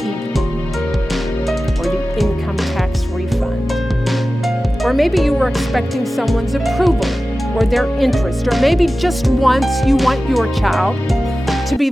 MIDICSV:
0, 0, Header, 1, 7, 480
1, 0, Start_track
1, 0, Tempo, 740741
1, 232, Time_signature, 4, 2, 24, 8
1, 7625, End_track
2, 0, Start_track
2, 0, Title_t, "Celesta"
2, 0, Program_c, 0, 8
2, 236, Note_on_c, 0, 84, 72
2, 1366, Note_off_c, 0, 84, 0
2, 1437, Note_on_c, 0, 82, 53
2, 2369, Note_off_c, 0, 82, 0
2, 2633, Note_on_c, 0, 82, 68
2, 3765, Note_off_c, 0, 82, 0
2, 4790, Note_on_c, 0, 80, 65
2, 5923, Note_off_c, 0, 80, 0
2, 6475, Note_on_c, 0, 79, 53
2, 6643, Note_on_c, 0, 82, 57
2, 6776, Note_on_c, 0, 84, 55
2, 6944, Note_off_c, 0, 82, 0
2, 6952, Note_on_c, 0, 82, 53
2, 7606, Note_off_c, 0, 79, 0
2, 7625, Note_off_c, 0, 82, 0
2, 7625, Note_off_c, 0, 84, 0
2, 7625, End_track
3, 0, Start_track
3, 0, Title_t, "Grand piano"
3, 0, Program_c, 1, 0
3, 0, Note_on_c, 1, 79, 92
3, 108, Note_off_c, 1, 79, 0
3, 479, Note_on_c, 1, 70, 89
3, 958, Note_on_c, 1, 75, 107
3, 970, Note_off_c, 1, 70, 0
3, 1196, Note_on_c, 1, 73, 90
3, 1202, Note_off_c, 1, 75, 0
3, 1888, Note_off_c, 1, 73, 0
3, 2397, Note_on_c, 1, 72, 98
3, 2873, Note_on_c, 1, 77, 113
3, 2889, Note_off_c, 1, 72, 0
3, 3110, Note_on_c, 1, 75, 102
3, 3120, Note_off_c, 1, 77, 0
3, 3165, Note_off_c, 1, 75, 0
3, 3352, Note_on_c, 1, 73, 89
3, 3806, Note_off_c, 1, 73, 0
3, 4276, Note_on_c, 1, 76, 80
3, 4313, Note_off_c, 1, 76, 0
3, 4314, Note_on_c, 1, 77, 116
3, 5032, Note_on_c, 1, 73, 88
3, 5054, Note_off_c, 1, 77, 0
3, 5237, Note_on_c, 1, 74, 66
3, 5240, Note_off_c, 1, 73, 0
3, 5272, Note_on_c, 1, 75, 85
3, 5273, Note_off_c, 1, 74, 0
3, 5514, Note_on_c, 1, 77, 91
3, 5519, Note_off_c, 1, 75, 0
3, 5866, Note_off_c, 1, 77, 0
3, 6236, Note_on_c, 1, 79, 115
3, 6890, Note_off_c, 1, 79, 0
3, 6916, Note_on_c, 1, 77, 65
3, 6953, Note_off_c, 1, 77, 0
3, 6953, Note_on_c, 1, 75, 90
3, 7007, Note_off_c, 1, 75, 0
3, 7195, Note_on_c, 1, 77, 91
3, 7417, Note_off_c, 1, 77, 0
3, 7434, Note_on_c, 1, 79, 95
3, 7625, Note_off_c, 1, 79, 0
3, 7625, End_track
4, 0, Start_track
4, 0, Title_t, "FM electric piano"
4, 0, Program_c, 2, 5
4, 0, Control_c, 2, 64, 127
4, 0, Note_on_c, 2, 48, 81
4, 0, Note_on_c, 2, 58, 75
4, 0, Note_on_c, 2, 63, 74
4, 0, Note_on_c, 2, 67, 70
4, 0, Note_on_c, 2, 70, 89
4, 162, Note_off_c, 2, 48, 0
4, 164, Note_off_c, 2, 58, 0
4, 166, Note_off_c, 2, 63, 0
4, 169, Note_off_c, 2, 67, 0
4, 171, Note_off_c, 2, 70, 0
4, 223, Note_on_c, 2, 51, 84
4, 228, Note_on_c, 2, 58, 81
4, 232, Note_on_c, 2, 65, 78
4, 236, Note_on_c, 2, 67, 79
4, 241, Control_c, 2, 64, 0
4, 241, Note_on_c, 2, 73, 100
4, 369, Control_c, 2, 64, 127
4, 1101, Note_off_c, 2, 51, 0
4, 1103, Note_off_c, 2, 58, 0
4, 1105, Note_off_c, 2, 65, 0
4, 1107, Note_off_c, 2, 67, 0
4, 1110, Note_off_c, 2, 73, 0
4, 1424, Note_on_c, 2, 51, 77
4, 1428, Note_on_c, 2, 58, 72
4, 1433, Note_on_c, 2, 65, 70
4, 1438, Note_on_c, 2, 67, 68
4, 1442, Note_on_c, 2, 73, 86
4, 2083, Note_off_c, 2, 51, 0
4, 2085, Note_off_c, 2, 58, 0
4, 2088, Note_off_c, 2, 65, 0
4, 2090, Note_off_c, 2, 67, 0
4, 2092, Note_off_c, 2, 73, 0
4, 2144, Note_on_c, 2, 46, 88
4, 2149, Note_on_c, 2, 58, 78
4, 2154, Note_on_c, 2, 61, 74
4, 2158, Note_on_c, 2, 68, 77
4, 2161, Control_c, 2, 64, 0
4, 2162, Note_on_c, 2, 71, 74
4, 2205, Note_on_c, 2, 72, 94
4, 2206, Note_off_c, 2, 71, 0
4, 2276, Control_c, 2, 64, 127
4, 3022, Note_off_c, 2, 46, 0
4, 3024, Note_off_c, 2, 58, 0
4, 3026, Note_off_c, 2, 61, 0
4, 3028, Note_off_c, 2, 68, 0
4, 3052, Note_off_c, 2, 72, 0
4, 3341, Note_on_c, 2, 46, 83
4, 3346, Note_on_c, 2, 58, 71
4, 3351, Note_on_c, 2, 61, 70
4, 3355, Note_on_c, 2, 68, 71
4, 3360, Note_on_c, 2, 70, 85
4, 4001, Note_off_c, 2, 46, 0
4, 4004, Note_off_c, 2, 58, 0
4, 4006, Note_off_c, 2, 61, 0
4, 4008, Note_off_c, 2, 68, 0
4, 4011, Note_off_c, 2, 70, 0
4, 4061, Note_on_c, 2, 46, 84
4, 4066, Note_on_c, 2, 58, 73
4, 4071, Note_on_c, 2, 61, 77
4, 4076, Note_on_c, 2, 68, 82
4, 4080, Note_on_c, 2, 70, 89
4, 4940, Note_off_c, 2, 46, 0
4, 4943, Note_off_c, 2, 58, 0
4, 4945, Note_off_c, 2, 61, 0
4, 4947, Note_off_c, 2, 68, 0
4, 4949, Note_off_c, 2, 70, 0
4, 5263, Note_on_c, 2, 46, 83
4, 5268, Note_on_c, 2, 58, 76
4, 5272, Note_on_c, 2, 61, 75
4, 5276, Note_on_c, 2, 68, 75
4, 5282, Note_on_c, 2, 73, 86
4, 5922, Note_off_c, 2, 46, 0
4, 5925, Note_off_c, 2, 58, 0
4, 5927, Note_off_c, 2, 61, 0
4, 5929, Note_off_c, 2, 68, 0
4, 5932, Note_off_c, 2, 73, 0
4, 5982, Note_on_c, 2, 48, 91
4, 5986, Note_on_c, 2, 58, 76
4, 5992, Note_on_c, 2, 63, 79
4, 5995, Note_on_c, 2, 67, 78
4, 6000, Control_c, 2, 64, 0
4, 6001, Note_on_c, 2, 72, 100
4, 6121, Control_c, 2, 64, 127
4, 6860, Note_off_c, 2, 48, 0
4, 6862, Note_off_c, 2, 58, 0
4, 6865, Note_off_c, 2, 63, 0
4, 6867, Note_off_c, 2, 67, 0
4, 6870, Note_off_c, 2, 72, 0
4, 7182, Note_on_c, 2, 48, 76
4, 7186, Note_on_c, 2, 58, 73
4, 7191, Note_on_c, 2, 63, 77
4, 7196, Note_on_c, 2, 67, 72
4, 7200, Note_on_c, 2, 70, 88
4, 7625, Note_off_c, 2, 48, 0
4, 7625, Note_off_c, 2, 58, 0
4, 7625, Note_off_c, 2, 63, 0
4, 7625, Note_off_c, 2, 67, 0
4, 7625, Note_off_c, 2, 70, 0
4, 7625, End_track
5, 0, Start_track
5, 0, Title_t, "String section"
5, 0, Program_c, 3, 48
5, 0, Note_on_c, 3, 46, 78
5, 0, Note_on_c, 3, 55, 76
5, 0, Note_on_c, 3, 58, 73
5, 0, Note_on_c, 3, 63, 89
5, 206, Note_off_c, 3, 46, 0
5, 206, Note_off_c, 3, 58, 0
5, 231, Note_on_c, 3, 53, 72
5, 232, Note_on_c, 3, 49, 81
5, 2126, Note_off_c, 3, 55, 0
5, 2126, Note_off_c, 3, 63, 0
5, 2133, Note_off_c, 3, 49, 0
5, 2133, Note_off_c, 3, 53, 0
5, 2149, Note_on_c, 3, 49, 84
5, 2150, Note_on_c, 3, 56, 72
5, 2150, Note_on_c, 3, 58, 77
5, 2151, Note_on_c, 3, 61, 87
5, 5965, Note_off_c, 3, 49, 0
5, 5965, Note_off_c, 3, 56, 0
5, 5965, Note_off_c, 3, 61, 0
5, 5993, Note_on_c, 3, 48, 81
5, 5993, Note_on_c, 3, 55, 76
5, 5993, Note_on_c, 3, 63, 90
5, 7625, Note_off_c, 3, 48, 0
5, 7625, Note_off_c, 3, 55, 0
5, 7625, Note_off_c, 3, 58, 0
5, 7625, Note_off_c, 3, 63, 0
5, 7625, End_track
6, 0, Start_track
6, 0, Title_t, "808-style bass"
6, 0, Program_c, 4, 38
6, 231, Note_on_c, 4, 27, 110
6, 472, Note_on_c, 4, 39, 95
6, 481, Note_off_c, 4, 27, 0
6, 604, Note_off_c, 4, 39, 0
6, 610, Note_on_c, 4, 27, 101
6, 851, Note_on_c, 4, 34, 98
6, 861, Note_off_c, 4, 27, 0
6, 1079, Note_off_c, 4, 34, 0
6, 1090, Note_on_c, 4, 27, 104
6, 1418, Note_off_c, 4, 27, 0
6, 1431, Note_on_c, 4, 39, 106
6, 1795, Note_off_c, 4, 39, 0
6, 1810, Note_on_c, 4, 39, 98
6, 2138, Note_off_c, 4, 39, 0
6, 2151, Note_on_c, 4, 34, 110
6, 2516, Note_off_c, 4, 34, 0
6, 2531, Note_on_c, 4, 46, 98
6, 2992, Note_off_c, 4, 46, 0
6, 3010, Note_on_c, 4, 34, 98
6, 3338, Note_off_c, 4, 34, 0
6, 3352, Note_on_c, 4, 34, 103
6, 3732, Note_on_c, 4, 41, 101
6, 3741, Note_off_c, 4, 34, 0
6, 3827, Note_off_c, 4, 41, 0
6, 4071, Note_on_c, 4, 34, 119
6, 4435, Note_off_c, 4, 34, 0
6, 4450, Note_on_c, 4, 34, 98
6, 4911, Note_off_c, 4, 34, 0
6, 4930, Note_on_c, 4, 34, 96
6, 5258, Note_off_c, 4, 34, 0
6, 5272, Note_on_c, 4, 34, 106
6, 5636, Note_off_c, 4, 34, 0
6, 5651, Note_on_c, 4, 34, 107
6, 5891, Note_on_c, 4, 32, 102
6, 5901, Note_off_c, 4, 34, 0
6, 5987, Note_off_c, 4, 32, 0
6, 5992, Note_on_c, 4, 36, 114
6, 6356, Note_off_c, 4, 36, 0
6, 6371, Note_on_c, 4, 34, 107
6, 6711, Note_on_c, 4, 39, 104
6, 6721, Note_off_c, 4, 34, 0
6, 6844, Note_off_c, 4, 39, 0
6, 6851, Note_on_c, 4, 43, 98
6, 7178, Note_off_c, 4, 43, 0
6, 7192, Note_on_c, 4, 36, 107
6, 7625, Note_off_c, 4, 36, 0
6, 7625, End_track
7, 0, Start_track
7, 0, Title_t, "Drums"
7, 230, Note_on_c, 9, 42, 77
7, 231, Note_on_c, 9, 36, 103
7, 295, Note_off_c, 9, 42, 0
7, 296, Note_off_c, 9, 36, 0
7, 476, Note_on_c, 9, 42, 74
7, 541, Note_off_c, 9, 42, 0
7, 610, Note_on_c, 9, 36, 93
7, 675, Note_off_c, 9, 36, 0
7, 712, Note_on_c, 9, 42, 66
7, 716, Note_on_c, 9, 38, 122
7, 777, Note_off_c, 9, 42, 0
7, 781, Note_off_c, 9, 38, 0
7, 951, Note_on_c, 9, 42, 57
7, 1015, Note_off_c, 9, 42, 0
7, 1019, Note_on_c, 9, 42, 56
7, 1084, Note_off_c, 9, 42, 0
7, 1089, Note_on_c, 9, 42, 58
7, 1090, Note_on_c, 9, 36, 95
7, 1139, Note_off_c, 9, 42, 0
7, 1139, Note_on_c, 9, 42, 59
7, 1155, Note_off_c, 9, 36, 0
7, 1190, Note_off_c, 9, 42, 0
7, 1190, Note_on_c, 9, 42, 74
7, 1254, Note_off_c, 9, 42, 0
7, 1428, Note_on_c, 9, 42, 68
7, 1431, Note_on_c, 9, 36, 96
7, 1493, Note_off_c, 9, 42, 0
7, 1496, Note_off_c, 9, 36, 0
7, 1671, Note_on_c, 9, 42, 62
7, 1676, Note_on_c, 9, 37, 90
7, 1676, Note_on_c, 9, 38, 112
7, 1735, Note_off_c, 9, 42, 0
7, 1741, Note_off_c, 9, 37, 0
7, 1741, Note_off_c, 9, 38, 0
7, 1810, Note_on_c, 9, 36, 95
7, 1875, Note_off_c, 9, 36, 0
7, 1910, Note_on_c, 9, 46, 75
7, 1911, Note_on_c, 9, 36, 93
7, 1974, Note_off_c, 9, 46, 0
7, 1976, Note_off_c, 9, 36, 0
7, 2149, Note_on_c, 9, 42, 74
7, 2151, Note_on_c, 9, 36, 100
7, 2214, Note_off_c, 9, 42, 0
7, 2216, Note_off_c, 9, 36, 0
7, 2393, Note_on_c, 9, 42, 73
7, 2458, Note_off_c, 9, 42, 0
7, 2531, Note_on_c, 9, 36, 93
7, 2596, Note_off_c, 9, 36, 0
7, 2633, Note_on_c, 9, 42, 67
7, 2637, Note_on_c, 9, 38, 113
7, 2698, Note_off_c, 9, 42, 0
7, 2702, Note_off_c, 9, 38, 0
7, 2875, Note_on_c, 9, 42, 63
7, 2940, Note_off_c, 9, 42, 0
7, 3011, Note_on_c, 9, 36, 95
7, 3076, Note_off_c, 9, 36, 0
7, 3110, Note_on_c, 9, 42, 69
7, 3174, Note_off_c, 9, 42, 0
7, 3348, Note_on_c, 9, 42, 68
7, 3352, Note_on_c, 9, 36, 95
7, 3413, Note_off_c, 9, 42, 0
7, 3416, Note_off_c, 9, 36, 0
7, 3593, Note_on_c, 9, 42, 64
7, 3598, Note_on_c, 9, 37, 87
7, 3598, Note_on_c, 9, 38, 108
7, 3657, Note_off_c, 9, 42, 0
7, 3663, Note_off_c, 9, 37, 0
7, 3663, Note_off_c, 9, 38, 0
7, 3831, Note_on_c, 9, 42, 72
7, 3895, Note_off_c, 9, 42, 0
7, 4070, Note_on_c, 9, 42, 77
7, 4071, Note_on_c, 9, 36, 98
7, 4135, Note_off_c, 9, 42, 0
7, 4136, Note_off_c, 9, 36, 0
7, 4313, Note_on_c, 9, 42, 74
7, 4378, Note_off_c, 9, 42, 0
7, 4450, Note_on_c, 9, 36, 96
7, 4515, Note_off_c, 9, 36, 0
7, 4550, Note_on_c, 9, 42, 66
7, 4553, Note_on_c, 9, 38, 121
7, 4614, Note_off_c, 9, 42, 0
7, 4618, Note_off_c, 9, 38, 0
7, 4793, Note_on_c, 9, 42, 62
7, 4858, Note_off_c, 9, 42, 0
7, 4931, Note_on_c, 9, 36, 104
7, 4995, Note_off_c, 9, 36, 0
7, 5029, Note_on_c, 9, 42, 69
7, 5094, Note_off_c, 9, 42, 0
7, 5268, Note_on_c, 9, 42, 68
7, 5271, Note_on_c, 9, 36, 99
7, 5333, Note_off_c, 9, 42, 0
7, 5336, Note_off_c, 9, 36, 0
7, 5513, Note_on_c, 9, 42, 60
7, 5519, Note_on_c, 9, 37, 86
7, 5519, Note_on_c, 9, 38, 104
7, 5578, Note_off_c, 9, 42, 0
7, 5584, Note_off_c, 9, 37, 0
7, 5584, Note_off_c, 9, 38, 0
7, 5651, Note_on_c, 9, 36, 90
7, 5715, Note_off_c, 9, 36, 0
7, 5753, Note_on_c, 9, 46, 77
7, 5818, Note_off_c, 9, 46, 0
7, 5991, Note_on_c, 9, 42, 79
7, 5992, Note_on_c, 9, 36, 100
7, 6056, Note_off_c, 9, 36, 0
7, 6056, Note_off_c, 9, 42, 0
7, 6234, Note_on_c, 9, 42, 73
7, 6299, Note_off_c, 9, 42, 0
7, 6371, Note_on_c, 9, 36, 90
7, 6436, Note_off_c, 9, 36, 0
7, 6473, Note_on_c, 9, 42, 70
7, 6476, Note_on_c, 9, 38, 111
7, 6537, Note_off_c, 9, 42, 0
7, 6541, Note_off_c, 9, 38, 0
7, 6715, Note_on_c, 9, 42, 64
7, 6779, Note_off_c, 9, 42, 0
7, 6851, Note_on_c, 9, 36, 97
7, 6916, Note_off_c, 9, 36, 0
7, 6951, Note_on_c, 9, 42, 71
7, 7016, Note_off_c, 9, 42, 0
7, 7189, Note_on_c, 9, 42, 67
7, 7192, Note_on_c, 9, 36, 99
7, 7254, Note_off_c, 9, 42, 0
7, 7257, Note_off_c, 9, 36, 0
7, 7434, Note_on_c, 9, 42, 65
7, 7440, Note_on_c, 9, 37, 89
7, 7440, Note_on_c, 9, 38, 110
7, 7499, Note_off_c, 9, 42, 0
7, 7504, Note_off_c, 9, 37, 0
7, 7504, Note_off_c, 9, 38, 0
7, 7625, End_track
0, 0, End_of_file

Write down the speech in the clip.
evening or the income tax refund. Or maybe you were expecting someone's approval or their interest. Or maybe just once you want your child to be